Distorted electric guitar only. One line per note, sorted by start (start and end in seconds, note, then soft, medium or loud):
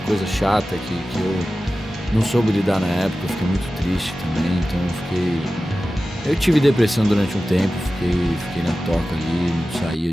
0.05 0.58 F#3 medium
0.05 0.33 A#3 medium
0.05 0.32 C#4 medium
0.05 0.30 F#4 medium
0.31 0.59 A#3 medium
0.31 0.58 C#4 medium
0.31 0.57 F#4 medium
0.59 1.12 B2 loud
0.59 1.13 F#3 loud
0.59 1.13 B3 loud
0.59 1.14 D#4 loud
0.59 1.14 F#4 loud
1.13 1.39 B2 loud
1.13 1.39 F#3 loud
1.13 1.39 B3 loud
1.13 1.39 D#4 loud
1.13 1.39 F#4 loud
1.39 1.63 G#3 medium
1.39 1.65 A#3 medium
1.39 1.65 D#4 loud
1.39 1.66 G#4 loud
1.64 2.17 G#3 loud
1.64 1.94 A#3 loud
1.64 1.93 D#4 loud
1.64 1.91 G#4 loud
1.92 2.19 A#3 medium
1.92 2.20 D#4 medium
1.92 2.20 G#4 medium
2.19 2.73 G#3 medium
2.19 2.48 A#3 medium
2.19 2.46 D#4 medium
2.19 2.45 G#4 medium
2.46 3.27 A#3 medium
2.46 3.27 D#4 medium
2.46 3.28 G#4 medium
3.27 3.79 G#3 medium
3.27 3.55 A#3 loud
3.27 3.53 D#4 loud
3.27 3.52 G#4 loud
3.53 3.79 A#3 medium
3.53 3.80 D#4 medium
3.53 3.79 G#4 medium
3.80 4.32 F#3 medium
3.80 4.09 A#3 loud
3.80 4.08 C#4 loud
3.80 4.06 F#4 medium
4.07 4.34 A#3 medium
4.07 4.34 C#4 medium
4.07 4.35 F#4 medium
4.34 4.88 F#3 medium
4.34 4.62 A#3 medium
4.34 4.62 C#4 medium
4.34 4.60 F#4 medium
4.61 5.42 A#3 medium
4.61 5.42 C#4 medium
4.61 5.43 F#4 medium
5.42 5.95 F#3 medium
5.42 5.70 A#3 medium
5.42 5.69 C#4 loud
5.42 5.68 F#4 loud
5.70 5.96 A#3 medium
5.70 5.96 C#4 medium
5.70 5.95 F#4 medium
5.96 6.49 G#3 medium
5.96 6.25 A#3 medium
5.96 6.23 D#4 medium
5.96 6.22 G#4 loud
6.23 6.50 A#3 medium
6.23 6.50 D#4 medium
6.23 6.51 G#4 medium
6.50 6.76 G#3 medium
6.50 6.76 A#3 medium
6.50 6.75 D#4 medium
6.50 6.75 G#4 medium
6.76 7.55 B2 medium
6.76 7.56 F#3 medium
6.76 7.56 B3 medium
6.76 7.56 D#4 medium
6.76 7.57 F#4 medium
7.56 7.83 B2 medium
7.56 7.83 F#3 loud
7.56 7.83 B3 loud
7.56 7.83 D#4 loud
7.56 7.83 F#4 loud
7.84 8.10 F#3 medium
7.84 8.11 A#3 medium
7.84 8.11 C#4 loud
7.84 8.12 F#4 medium
8.11 8.64 F#3 medium
8.11 8.40 A#3 loud
8.11 8.39 C#4 medium
8.11 8.37 F#4 loud
8.39 8.65 A#3 medium
8.39 8.66 C#4 medium
8.39 8.67 F#4 medium
8.66 9.18 F#3 medium
8.66 8.94 A#3 medium
8.66 8.93 C#4 medium
8.66 8.92 F#4 medium
8.93 9.19 A#3 medium
8.93 9.19 C#4 medium
8.93 9.18 F#4 medium
9.19 9.71 B2 loud
9.19 9.72 F#3 loud
9.19 9.73 B3 loud
9.19 9.73 D#4 loud
9.19 9.74 F#4 loud
9.73 9.95 B2 medium
9.73 9.95 F#3 loud
9.73 9.95 B3 loud
9.73 9.95 D#4 loud
9.73 9.95 F#4 loud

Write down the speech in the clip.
coisa chata que, que eu Não soube lidar na época, eu fiquei muito triste também, então eu fiquei. Eu tive depressão durante um tempo, fiquei, fiquei na toca ali, não saía